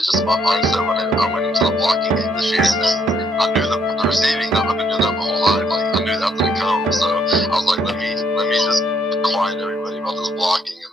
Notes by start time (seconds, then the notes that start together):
0.14 D3 A3 D5, frame drum
0.26 E5
0.39 F5
0.63 G5, frame drum
0.76 F5
0.88 E5, frame drum
1.12 F5, frame drum
1.35 D5
1.53 E5
1.61 D5, frame drum
1.85 E5 F5, frame drum
2.09 D5, frame drum
2.22 E5
2.33 F5
2.57 G5, frame drum
2.70 F5
2.82 E5, frame drum
3.07 F5, frame drum
3.32 E5
3.55 D5, frame drum
3.80 E5, frame drum
4.03 D3 A3 D5, frame drum
4.16 E5
4.28 F5
4.52 G5, frame drum
4.63 F5
4.77 E5
4.99 F5, frame drum
5.24 D5
5.46 D5, frame drum
5.70 E5, frame drum
5.93 D5, frame drum
6.06 E5
6.40 G5, frame drum
6.63 A5, frame drum
6.84 D5, frame drum
6.93 C5
6.99 D5
7.33 frame drum
7.78 D3 A3 D5, frame drum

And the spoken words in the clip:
just my mindset when it, I went into the blocking game this year. And then I knew the the receiving. I've been doing that my whole life. Like I knew that's gonna come. So I was like, let me let me just quiet everybody about this blocking, and